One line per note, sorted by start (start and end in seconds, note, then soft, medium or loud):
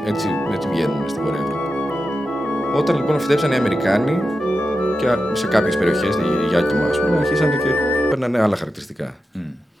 0.00 0.11 G#5 medium
0.08 1.04 C#2 medium
0.08 0.29 E3 medium
0.08 0.28 E4 medium
0.08 0.30 E5 medium
0.08 0.47 A5 loud
0.27 0.46 G#3 medium
0.27 0.47 C#4 medium
0.27 0.48 C#5 medium
0.44 0.64 E3 medium
0.44 0.63 E4 medium
0.44 0.66 E5 medium
0.44 1.17 B5 medium
0.62 0.80 G#3 medium
0.62 0.79 C#4 medium
0.62 0.82 C#5 medium
0.79 1.00 E3 medium
0.79 0.98 E4 medium
0.79 1.02 E5 medium
0.97 1.20 G#3 medium
0.97 1.17 C#4 medium
1.01 1.19 C#5 medium
1.15 2.13 C#2 medium
1.15 1.37 E3 medium
1.15 1.36 E4 medium
1.15 1.37 E5 medium
1.15 1.92 C#6 loud
1.34 1.54 G#3 medium
1.34 1.53 C#4 medium
1.34 1.53 C#5 medium
1.53 1.75 E3 medium
1.53 1.73 E4 medium
1.53 1.73 E5 medium
1.71 1.92 G#3 medium
1.71 1.91 C#4 medium
1.71 1.91 C#5 medium
1.90 2.09 E3 medium
1.90 2.10 E4 medium
1.90 2.10 E5 medium
1.90 2.27 B5 loud
2.08 2.26 G#3 medium
2.08 2.25 C#4 medium
2.08 2.26 C#5 medium
2.25 3.21 C#2 medium
2.25 2.46 C#4 medium
2.25 2.46 E4 medium
2.25 2.47 E5 medium
2.25 2.99 C#6 loud
2.44 2.64 A3 medium
2.44 2.64 C#4 medium
2.44 2.65 C#5 medium
2.62 2.81 C#4 medium
2.62 2.82 E4 medium
2.62 2.82 E5 medium
2.80 2.98 A3 medium
2.80 2.98 C#4 medium
2.80 2.98 C#5 medium
2.97 3.18 C#4 medium
2.97 3.19 E4 medium
2.97 3.19 E5 medium
2.97 4.13 E6 loud
3.16 3.37 A3 medium
3.16 3.36 C#4 medium
3.16 3.35 C#5 medium
3.33 4.28 C#2 medium
3.33 3.53 C#4 medium
3.33 3.54 E4 medium
3.33 3.55 E5 medium
3.52 3.68 A3 medium
3.52 3.67 C#4 medium
3.52 3.69 C#5 medium
3.68 3.89 C#4 medium
3.68 3.89 E4 medium
3.68 3.88 E5 medium
3.87 4.06 A3 medium
3.87 4.06 C#4 medium
3.87 4.06 C#5 medium
4.04 4.24 C#4 medium
4.04 4.24 E4 medium
4.04 4.23 E5 medium
4.22 4.41 A3 medium
4.22 4.39 C#4 medium
4.22 4.39 C#5 medium
4.40 5.35 D2 medium
4.40 4.61 F#3 medium
4.40 4.59 F#4 medium
4.40 4.60 D5 medium
4.40 4.75 D6 loud
4.57 4.77 A3 medium
4.57 4.75 A4 medium
4.57 4.78 C#5 medium
4.74 4.96 F#3 medium
4.74 4.94 F#4 medium
4.74 4.94 D5 medium
4.78 5.49 E6 loud
4.93 5.11 A3 medium
4.93 5.08 A4 medium
4.93 5.09 C#5 medium
5.09 5.31 F#3 medium
5.09 5.28 F#4 medium
5.09 5.30 D5 medium
5.27 5.48 A3 medium
5.27 5.46 A4 medium
5.27 5.50 C#5 medium
5.45 6.42 D2 loud
5.45 5.67 F#3 medium
5.45 5.64 F#4 medium
5.45 5.65 D5 medium
5.45 5.68 F#6 loud
5.63 5.83 A3 medium
5.63 5.80 A4 medium
5.63 5.82 C#5 medium
5.63 5.82 G#6 loud
5.81 6.04 F#3 medium
5.81 6.00 F#4 medium
5.81 6.02 D5 medium
5.81 6.05 F#6 loud
5.98 6.18 A4 medium
5.98 6.20 C#5 medium
6.02 6.22 A3 medium
6.02 6.21 D6 loud
6.16 6.36 F#4 medium
6.16 6.37 D5 medium
6.16 6.54 E6 loud
6.21 6.41 F#3 medium
6.35 6.53 A4 medium
6.35 6.52 C#5 medium
6.39 6.56 A3 medium
6.52 7.47 D2 loud
6.52 6.73 F#4 medium
6.52 6.72 D5 medium
6.52 7.25 F#6 loud
6.58 6.76 D4 medium
6.70 6.92 D4 medium
6.70 6.92 B4 medium
6.74 6.92 B3 medium
6.90 7.10 D4 medium
6.90 7.09 F#4 medium
6.90 7.09 D5 medium
7.07 7.25 B3 medium
7.07 7.24 D4 medium
7.07 7.24 B4 medium
7.23 7.45 D4 medium
7.23 7.43 F#4 medium
7.23 7.43 D5 medium
7.23 8.12 A6 loud
7.42 7.63 B3 medium
7.42 7.60 D4 medium
7.42 7.61 B4 medium
7.59 8.12 D2 loud
7.59 7.83 D4 medium
7.59 7.77 F#4 medium
7.59 7.79 D5 medium
7.76 7.94 D4 medium
7.76 7.93 B4 medium
7.81 7.97 B3 medium
7.94 8.12 D4 medium
7.94 8.12 F#4 medium
7.94 8.12 D5 medium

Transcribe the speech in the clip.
Έτσι, έτσι βγαίνουν στη Βόρεια Ευρώπη. Όταν λοιπόν φυτέψαν οι Αμερικάνοι και σε κάποιες περιοχές, στη Γιάκημα, ας πούμε, αρχίσανε και παίρνανε άλλα χαρακτηριστικά.